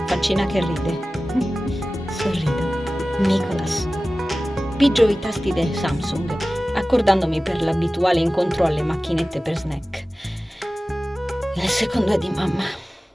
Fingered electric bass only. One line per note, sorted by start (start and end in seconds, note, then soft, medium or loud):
0.10 0.84 C#2 loud
1.15 1.34 C#2 loud
1.41 1.60 F#1 loud
1.68 1.86 F#1 medium
1.94 2.12 E1 medium
2.20 2.39 F#1 loud
2.46 3.22 C#2 loud
3.26 3.44 F#2 loud
3.52 3.70 E2 loud
3.78 3.97 D#2 medium
4.05 4.23 E2 medium
4.31 5.05 C#2 loud
5.36 5.64 C#2 loud
5.62 5.81 F#1 loud
5.89 5.99 F#1 loud
6.03 6.12 E1 medium
6.15 6.42 F#1 medium
6.42 6.60 G#1 medium
6.68 7.47 C#2 loud
7.47 7.65 B1 medium
7.73 8.02 E2 loud
8.14 8.32 D#2 medium
8.52 9.26 C#2 medium
9.57 9.84 B1 loud
9.84 10.12 F#1 loud
10.24 10.43 A1 medium
10.89 11.68 C#2 loud
11.68 11.86 B1 loud
11.94 12.23 E2 loud
12.35 12.53 D#2 medium